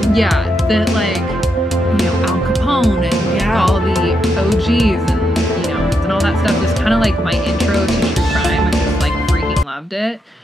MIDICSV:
0, 0, Header, 1, 7, 480
1, 0, Start_track
1, 0, Tempo, 560748
1, 1228, Time_signature, 4, 2, 24, 8
1, 8242, End_track
2, 0, Start_track
2, 0, Title_t, "Analog polysynth"
2, 0, Program_c, 0, 90
2, 27, Note_on_c, 0, 76, 98
2, 891, Note_off_c, 0, 76, 0
2, 987, Note_on_c, 0, 72, 109
2, 3052, Note_off_c, 0, 72, 0
2, 3148, Note_on_c, 0, 69, 107
2, 3772, Note_off_c, 0, 69, 0
2, 3870, Note_on_c, 0, 69, 101
2, 4733, Note_off_c, 0, 69, 0
2, 4831, Note_on_c, 0, 74, 104
2, 6894, Note_off_c, 0, 74, 0
2, 6988, Note_on_c, 0, 81, 109
2, 7612, Note_off_c, 0, 81, 0
2, 7709, Note_on_c, 0, 84, 103
2, 8242, Note_off_c, 0, 84, 0
2, 8242, End_track
3, 0, Start_track
3, 0, Title_t, "Synth arpeggio sound"
3, 0, Program_c, 1, 84
3, 28, Note_on_c, 1, 60, 104
3, 97, Note_off_c, 1, 60, 0
3, 267, Note_on_c, 1, 65, 82
3, 371, Note_off_c, 1, 65, 0
3, 387, Note_on_c, 1, 69, 77
3, 429, Note_off_c, 1, 69, 0
3, 508, Note_on_c, 1, 72, 99
3, 549, Note_off_c, 1, 72, 0
3, 626, Note_on_c, 1, 60, 76
3, 696, Note_off_c, 1, 60, 0
3, 747, Note_on_c, 1, 60, 98
3, 817, Note_off_c, 1, 60, 0
3, 987, Note_on_c, 1, 65, 75
3, 1091, Note_off_c, 1, 65, 0
3, 1106, Note_on_c, 1, 69, 75
3, 1149, Note_off_c, 1, 69, 0
3, 1227, Note_on_c, 1, 72, 106
3, 1269, Note_off_c, 1, 72, 0
3, 1348, Note_on_c, 1, 60, 75
3, 1417, Note_off_c, 1, 60, 0
3, 1467, Note_on_c, 1, 60, 102
3, 1537, Note_off_c, 1, 60, 0
3, 1706, Note_on_c, 1, 65, 86
3, 1811, Note_off_c, 1, 65, 0
3, 1826, Note_on_c, 1, 69, 74
3, 1869, Note_off_c, 1, 69, 0
3, 1946, Note_on_c, 1, 72, 105
3, 1988, Note_off_c, 1, 72, 0
3, 2066, Note_on_c, 1, 60, 77
3, 2136, Note_off_c, 1, 60, 0
3, 2187, Note_on_c, 1, 60, 96
3, 2257, Note_off_c, 1, 60, 0
3, 2427, Note_on_c, 1, 65, 74
3, 2531, Note_off_c, 1, 65, 0
3, 2546, Note_on_c, 1, 69, 76
3, 2589, Note_off_c, 1, 69, 0
3, 2667, Note_on_c, 1, 72, 101
3, 2709, Note_off_c, 1, 72, 0
3, 2787, Note_on_c, 1, 60, 77
3, 2857, Note_off_c, 1, 60, 0
3, 2906, Note_on_c, 1, 60, 102
3, 2976, Note_off_c, 1, 60, 0
3, 3145, Note_on_c, 1, 64, 86
3, 3250, Note_off_c, 1, 64, 0
3, 3266, Note_on_c, 1, 69, 79
3, 3309, Note_off_c, 1, 69, 0
3, 3387, Note_on_c, 1, 72, 103
3, 3429, Note_off_c, 1, 72, 0
3, 3507, Note_on_c, 1, 60, 78
3, 3577, Note_off_c, 1, 60, 0
3, 3627, Note_on_c, 1, 60, 102
3, 3697, Note_off_c, 1, 60, 0
3, 3867, Note_on_c, 1, 64, 80
3, 3971, Note_off_c, 1, 64, 0
3, 3988, Note_on_c, 1, 69, 74
3, 4029, Note_off_c, 1, 69, 0
3, 4108, Note_on_c, 1, 72, 99
3, 4150, Note_off_c, 1, 72, 0
3, 4229, Note_on_c, 1, 60, 79
3, 4298, Note_off_c, 1, 60, 0
3, 4348, Note_on_c, 1, 60, 100
3, 4417, Note_off_c, 1, 60, 0
3, 4589, Note_on_c, 1, 64, 80
3, 4692, Note_off_c, 1, 64, 0
3, 4709, Note_on_c, 1, 69, 79
3, 4750, Note_off_c, 1, 69, 0
3, 4827, Note_on_c, 1, 72, 98
3, 4869, Note_off_c, 1, 72, 0
3, 4948, Note_on_c, 1, 60, 74
3, 5017, Note_off_c, 1, 60, 0
3, 5067, Note_on_c, 1, 60, 104
3, 5137, Note_off_c, 1, 60, 0
3, 5309, Note_on_c, 1, 64, 79
3, 5412, Note_off_c, 1, 64, 0
3, 5429, Note_on_c, 1, 69, 77
3, 5470, Note_off_c, 1, 69, 0
3, 5549, Note_on_c, 1, 72, 102
3, 5590, Note_off_c, 1, 72, 0
3, 5670, Note_on_c, 1, 60, 78
3, 5738, Note_off_c, 1, 60, 0
3, 5789, Note_on_c, 1, 60, 107
3, 5858, Note_off_c, 1, 60, 0
3, 6030, Note_on_c, 1, 64, 81
3, 6133, Note_off_c, 1, 64, 0
3, 6149, Note_on_c, 1, 69, 78
3, 6190, Note_off_c, 1, 69, 0
3, 6269, Note_on_c, 1, 72, 101
3, 6310, Note_off_c, 1, 72, 0
3, 6389, Note_on_c, 1, 60, 75
3, 6457, Note_off_c, 1, 60, 0
3, 6509, Note_on_c, 1, 60, 99
3, 6578, Note_off_c, 1, 60, 0
3, 6748, Note_on_c, 1, 64, 74
3, 6852, Note_off_c, 1, 64, 0
3, 6868, Note_on_c, 1, 69, 75
3, 6910, Note_off_c, 1, 69, 0
3, 6987, Note_on_c, 1, 62, 86
3, 7057, Note_off_c, 1, 62, 0
3, 7227, Note_on_c, 1, 65, 104
3, 7297, Note_off_c, 1, 65, 0
3, 7348, Note_on_c, 1, 69, 105
3, 7452, Note_off_c, 1, 69, 0
3, 7469, Note_on_c, 1, 74, 87
3, 7538, Note_off_c, 1, 74, 0
3, 7589, Note_on_c, 1, 62, 80
3, 7658, Note_off_c, 1, 62, 0
3, 7709, Note_on_c, 1, 62, 79
3, 7778, Note_off_c, 1, 62, 0
3, 7948, Note_on_c, 1, 65, 101
3, 8017, Note_off_c, 1, 65, 0
3, 8068, Note_on_c, 1, 69, 104
3, 8172, Note_off_c, 1, 69, 0
3, 8188, Note_on_c, 1, 74, 77
3, 8242, Note_off_c, 1, 74, 0
3, 8242, End_track
4, 0, Start_track
4, 0, Title_t, "Supersaw synth"
4, 0, Program_c, 2, 81
4, 0, Note_on_c, 2, 45, 85
4, 0, Note_on_c, 2, 48, 79
4, 0, Note_on_c, 2, 53, 76
4, 0, Note_on_c, 2, 60, 79
4, 0, Note_on_c, 2, 65, 93
4, 3112, Note_off_c, 2, 45, 0
4, 3112, Note_off_c, 2, 65, 0
4, 3114, Note_off_c, 2, 53, 0
4, 3115, Note_off_c, 2, 60, 0
4, 3149, Note_on_c, 2, 45, 86
4, 3149, Note_on_c, 2, 52, 76
4, 3151, Note_on_c, 2, 60, 80
4, 3151, Note_on_c, 2, 64, 95
4, 6954, Note_off_c, 2, 45, 0
4, 6954, Note_off_c, 2, 48, 0
4, 6954, Note_off_c, 2, 52, 0
4, 6955, Note_off_c, 2, 60, 0
4, 6955, Note_off_c, 2, 64, 0
4, 6988, Note_on_c, 2, 62, 81
4, 6989, Note_on_c, 2, 45, 88
4, 6989, Note_on_c, 2, 50, 79
4, 6989, Note_on_c, 2, 53, 78
4, 6989, Note_on_c, 2, 65, 95
4, 8242, Note_off_c, 2, 45, 0
4, 8242, Note_off_c, 2, 50, 0
4, 8242, Note_off_c, 2, 53, 0
4, 8242, Note_off_c, 2, 62, 0
4, 8242, Note_off_c, 2, 65, 0
4, 8242, End_track
5, 0, Start_track
5, 0, Title_t, "Analog synth bass"
5, 0, Program_c, 3, 38
5, 28, Note_on_c, 3, 41, 92
5, 122, Note_off_c, 3, 41, 0
5, 147, Note_on_c, 3, 41, 83
5, 241, Note_off_c, 3, 41, 0
5, 267, Note_on_c, 3, 41, 103
5, 362, Note_off_c, 3, 41, 0
5, 386, Note_on_c, 3, 41, 81
5, 481, Note_off_c, 3, 41, 0
5, 508, Note_on_c, 3, 41, 92
5, 602, Note_off_c, 3, 41, 0
5, 627, Note_on_c, 3, 41, 78
5, 722, Note_off_c, 3, 41, 0
5, 746, Note_on_c, 3, 41, 103
5, 841, Note_off_c, 3, 41, 0
5, 867, Note_on_c, 3, 41, 75
5, 961, Note_off_c, 3, 41, 0
5, 987, Note_on_c, 3, 41, 91
5, 1081, Note_off_c, 3, 41, 0
5, 1107, Note_on_c, 3, 29, 81
5, 1201, Note_off_c, 3, 29, 0
5, 1228, Note_on_c, 3, 41, 103
5, 1322, Note_off_c, 3, 41, 0
5, 1347, Note_on_c, 3, 41, 78
5, 1441, Note_off_c, 3, 41, 0
5, 1467, Note_on_c, 3, 41, 96
5, 1561, Note_off_c, 3, 41, 0
5, 1587, Note_on_c, 3, 41, 79
5, 1681, Note_off_c, 3, 41, 0
5, 1707, Note_on_c, 3, 41, 107
5, 1801, Note_off_c, 3, 41, 0
5, 1827, Note_on_c, 3, 41, 70
5, 1921, Note_off_c, 3, 41, 0
5, 1945, Note_on_c, 3, 41, 93
5, 2040, Note_off_c, 3, 41, 0
5, 2067, Note_on_c, 3, 29, 81
5, 2161, Note_off_c, 3, 29, 0
5, 2187, Note_on_c, 3, 41, 105
5, 2282, Note_off_c, 3, 41, 0
5, 2306, Note_on_c, 3, 41, 80
5, 2401, Note_off_c, 3, 41, 0
5, 2429, Note_on_c, 3, 41, 99
5, 2522, Note_off_c, 3, 41, 0
5, 2549, Note_on_c, 3, 36, 82
5, 2642, Note_off_c, 3, 36, 0
5, 2668, Note_on_c, 3, 41, 101
5, 2762, Note_off_c, 3, 41, 0
5, 2790, Note_on_c, 3, 41, 76
5, 2883, Note_off_c, 3, 41, 0
5, 2910, Note_on_c, 3, 29, 92
5, 3003, Note_off_c, 3, 29, 0
5, 3033, Note_on_c, 3, 41, 81
5, 3124, Note_off_c, 3, 41, 0
5, 3148, Note_on_c, 3, 40, 100
5, 3242, Note_off_c, 3, 40, 0
5, 3271, Note_on_c, 3, 40, 76
5, 3363, Note_off_c, 3, 40, 0
5, 3390, Note_on_c, 3, 40, 99
5, 3483, Note_off_c, 3, 40, 0
5, 3510, Note_on_c, 3, 40, 80
5, 3603, Note_off_c, 3, 40, 0
5, 3629, Note_on_c, 3, 40, 103
5, 3722, Note_off_c, 3, 40, 0
5, 3749, Note_on_c, 3, 40, 76
5, 3842, Note_off_c, 3, 40, 0
5, 3868, Note_on_c, 3, 40, 91
5, 3962, Note_off_c, 3, 40, 0
5, 3988, Note_on_c, 3, 40, 82
5, 4082, Note_off_c, 3, 40, 0
5, 4109, Note_on_c, 3, 40, 105
5, 4203, Note_off_c, 3, 40, 0
5, 4229, Note_on_c, 3, 40, 80
5, 4322, Note_off_c, 3, 40, 0
5, 4349, Note_on_c, 3, 40, 96
5, 4442, Note_off_c, 3, 40, 0
5, 4467, Note_on_c, 3, 40, 84
5, 4561, Note_off_c, 3, 40, 0
5, 4588, Note_on_c, 3, 40, 100
5, 4682, Note_off_c, 3, 40, 0
5, 4708, Note_on_c, 3, 40, 75
5, 4802, Note_off_c, 3, 40, 0
5, 4828, Note_on_c, 3, 40, 95
5, 4922, Note_off_c, 3, 40, 0
5, 4948, Note_on_c, 3, 28, 82
5, 5042, Note_off_c, 3, 28, 0
5, 5069, Note_on_c, 3, 40, 103
5, 5163, Note_off_c, 3, 40, 0
5, 5189, Note_on_c, 3, 40, 76
5, 5282, Note_off_c, 3, 40, 0
5, 5308, Note_on_c, 3, 40, 99
5, 5402, Note_off_c, 3, 40, 0
5, 5429, Note_on_c, 3, 40, 84
5, 5522, Note_off_c, 3, 40, 0
5, 5548, Note_on_c, 3, 40, 102
5, 5642, Note_off_c, 3, 40, 0
5, 5669, Note_on_c, 3, 40, 74
5, 5763, Note_off_c, 3, 40, 0
5, 5789, Note_on_c, 3, 40, 92
5, 5882, Note_off_c, 3, 40, 0
5, 5908, Note_on_c, 3, 28, 81
5, 6002, Note_off_c, 3, 28, 0
5, 6028, Note_on_c, 3, 40, 104
5, 6122, Note_off_c, 3, 40, 0
5, 6147, Note_on_c, 3, 40, 76
5, 6242, Note_off_c, 3, 40, 0
5, 6268, Note_on_c, 3, 40, 96
5, 6362, Note_off_c, 3, 40, 0
5, 6388, Note_on_c, 3, 38, 79
5, 6482, Note_off_c, 3, 38, 0
5, 6508, Note_on_c, 3, 40, 100
5, 6602, Note_off_c, 3, 40, 0
5, 6630, Note_on_c, 3, 40, 77
5, 6723, Note_off_c, 3, 40, 0
5, 6750, Note_on_c, 3, 28, 93
5, 6843, Note_off_c, 3, 28, 0
5, 6870, Note_on_c, 3, 40, 82
5, 6963, Note_off_c, 3, 40, 0
5, 6989, Note_on_c, 3, 38, 101
5, 7082, Note_off_c, 3, 38, 0
5, 7111, Note_on_c, 3, 38, 79
5, 7204, Note_off_c, 3, 38, 0
5, 7231, Note_on_c, 3, 38, 98
5, 7323, Note_off_c, 3, 38, 0
5, 7351, Note_on_c, 3, 38, 84
5, 7443, Note_off_c, 3, 38, 0
5, 7468, Note_on_c, 3, 38, 104
5, 7562, Note_off_c, 3, 38, 0
5, 7591, Note_on_c, 3, 38, 76
5, 7683, Note_off_c, 3, 38, 0
5, 7708, Note_on_c, 3, 38, 95
5, 7802, Note_off_c, 3, 38, 0
5, 7830, Note_on_c, 3, 38, 84
5, 7923, Note_off_c, 3, 38, 0
5, 7948, Note_on_c, 3, 38, 108
5, 8042, Note_off_c, 3, 38, 0
5, 8069, Note_on_c, 3, 38, 80
5, 8163, Note_off_c, 3, 38, 0
5, 8189, Note_on_c, 3, 38, 97
5, 8242, Note_off_c, 3, 38, 0
5, 8242, End_track
6, 0, Start_track
6, 0, Title_t, "Impact"
6, 0, Program_c, 4, 103
6, 6989, Note_on_c, 4, 60, 78
6, 8242, Note_off_c, 4, 60, 0
6, 8242, End_track
7, 0, Start_track
7, 0, Title_t, "Drums"
7, 25, Note_on_c, 9, 42, 62
7, 28, Note_on_c, 9, 36, 62
7, 111, Note_off_c, 9, 42, 0
7, 113, Note_off_c, 9, 36, 0
7, 265, Note_on_c, 9, 42, 85
7, 268, Note_on_c, 9, 36, 118
7, 351, Note_off_c, 9, 42, 0
7, 353, Note_off_c, 9, 36, 0
7, 506, Note_on_c, 9, 42, 60
7, 508, Note_on_c, 9, 36, 104
7, 592, Note_off_c, 9, 42, 0
7, 593, Note_off_c, 9, 36, 0
7, 746, Note_on_c, 9, 38, 118
7, 746, Note_on_c, 9, 42, 89
7, 832, Note_off_c, 9, 38, 0
7, 832, Note_off_c, 9, 42, 0
7, 987, Note_on_c, 9, 42, 61
7, 1072, Note_off_c, 9, 42, 0
7, 1226, Note_on_c, 9, 42, 84
7, 1228, Note_on_c, 9, 36, 113
7, 1312, Note_off_c, 9, 42, 0
7, 1313, Note_off_c, 9, 36, 0
7, 1466, Note_on_c, 9, 42, 62
7, 1552, Note_off_c, 9, 42, 0
7, 1707, Note_on_c, 9, 38, 114
7, 1707, Note_on_c, 9, 42, 87
7, 1792, Note_off_c, 9, 38, 0
7, 1792, Note_off_c, 9, 42, 0
7, 1947, Note_on_c, 9, 42, 62
7, 2033, Note_off_c, 9, 42, 0
7, 2187, Note_on_c, 9, 42, 88
7, 2188, Note_on_c, 9, 36, 114
7, 2272, Note_off_c, 9, 42, 0
7, 2273, Note_off_c, 9, 36, 0
7, 2428, Note_on_c, 9, 36, 99
7, 2428, Note_on_c, 9, 42, 61
7, 2513, Note_off_c, 9, 36, 0
7, 2513, Note_off_c, 9, 42, 0
7, 2667, Note_on_c, 9, 38, 109
7, 2667, Note_on_c, 9, 42, 87
7, 2753, Note_off_c, 9, 38, 0
7, 2753, Note_off_c, 9, 42, 0
7, 2908, Note_on_c, 9, 42, 63
7, 2993, Note_off_c, 9, 42, 0
7, 3148, Note_on_c, 9, 36, 110
7, 3148, Note_on_c, 9, 42, 91
7, 3233, Note_off_c, 9, 36, 0
7, 3234, Note_off_c, 9, 42, 0
7, 3387, Note_on_c, 9, 42, 65
7, 3473, Note_off_c, 9, 42, 0
7, 3628, Note_on_c, 9, 38, 109
7, 3628, Note_on_c, 9, 42, 90
7, 3713, Note_off_c, 9, 38, 0
7, 3713, Note_off_c, 9, 42, 0
7, 3868, Note_on_c, 9, 36, 56
7, 3868, Note_on_c, 9, 42, 65
7, 3953, Note_off_c, 9, 36, 0
7, 3954, Note_off_c, 9, 42, 0
7, 4108, Note_on_c, 9, 36, 116
7, 4109, Note_on_c, 9, 42, 93
7, 4194, Note_off_c, 9, 36, 0
7, 4195, Note_off_c, 9, 42, 0
7, 4348, Note_on_c, 9, 36, 98
7, 4349, Note_on_c, 9, 42, 63
7, 4434, Note_off_c, 9, 36, 0
7, 4434, Note_off_c, 9, 42, 0
7, 4589, Note_on_c, 9, 38, 111
7, 4589, Note_on_c, 9, 42, 89
7, 4675, Note_off_c, 9, 38, 0
7, 4675, Note_off_c, 9, 42, 0
7, 4830, Note_on_c, 9, 42, 64
7, 4915, Note_off_c, 9, 42, 0
7, 5069, Note_on_c, 9, 36, 116
7, 5069, Note_on_c, 9, 42, 95
7, 5154, Note_off_c, 9, 36, 0
7, 5155, Note_off_c, 9, 42, 0
7, 5310, Note_on_c, 9, 42, 66
7, 5396, Note_off_c, 9, 42, 0
7, 5549, Note_on_c, 9, 38, 114
7, 5549, Note_on_c, 9, 42, 92
7, 5635, Note_off_c, 9, 38, 0
7, 5635, Note_off_c, 9, 42, 0
7, 5789, Note_on_c, 9, 36, 57
7, 5790, Note_on_c, 9, 42, 68
7, 5874, Note_off_c, 9, 36, 0
7, 5876, Note_off_c, 9, 42, 0
7, 6028, Note_on_c, 9, 36, 117
7, 6030, Note_on_c, 9, 42, 94
7, 6114, Note_off_c, 9, 36, 0
7, 6116, Note_off_c, 9, 42, 0
7, 6268, Note_on_c, 9, 36, 101
7, 6270, Note_on_c, 9, 38, 62
7, 6270, Note_on_c, 9, 42, 67
7, 6354, Note_off_c, 9, 36, 0
7, 6355, Note_off_c, 9, 38, 0
7, 6355, Note_off_c, 9, 42, 0
7, 6390, Note_on_c, 9, 38, 59
7, 6475, Note_off_c, 9, 38, 0
7, 6509, Note_on_c, 9, 38, 76
7, 6509, Note_on_c, 9, 42, 90
7, 6595, Note_off_c, 9, 38, 0
7, 6595, Note_off_c, 9, 42, 0
7, 6629, Note_on_c, 9, 38, 73
7, 6714, Note_off_c, 9, 38, 0
7, 6749, Note_on_c, 9, 38, 95
7, 6749, Note_on_c, 9, 42, 67
7, 6835, Note_off_c, 9, 38, 0
7, 6835, Note_off_c, 9, 42, 0
7, 6869, Note_on_c, 9, 38, 89
7, 6954, Note_off_c, 9, 38, 0
7, 6988, Note_on_c, 9, 42, 100
7, 6988, Note_on_c, 9, 49, 108
7, 6989, Note_on_c, 9, 36, 116
7, 7073, Note_off_c, 9, 42, 0
7, 7073, Note_off_c, 9, 49, 0
7, 7074, Note_off_c, 9, 36, 0
7, 7229, Note_on_c, 9, 46, 87
7, 7314, Note_off_c, 9, 46, 0
7, 7470, Note_on_c, 9, 38, 115
7, 7470, Note_on_c, 9, 42, 94
7, 7555, Note_off_c, 9, 38, 0
7, 7555, Note_off_c, 9, 42, 0
7, 7708, Note_on_c, 9, 36, 60
7, 7709, Note_on_c, 9, 46, 88
7, 7794, Note_off_c, 9, 36, 0
7, 7795, Note_off_c, 9, 46, 0
7, 7948, Note_on_c, 9, 36, 120
7, 7949, Note_on_c, 9, 42, 100
7, 8034, Note_off_c, 9, 36, 0
7, 8034, Note_off_c, 9, 42, 0
7, 8188, Note_on_c, 9, 36, 106
7, 8188, Note_on_c, 9, 46, 85
7, 8242, Note_off_c, 9, 36, 0
7, 8242, Note_off_c, 9, 46, 0
7, 8242, End_track
0, 0, End_of_file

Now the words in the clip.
yeah, that like you know, Al Capone and like Yeah. all the OGs and you know, and all that stuff was kind of like my intro to true crime. I just like freaking loved it.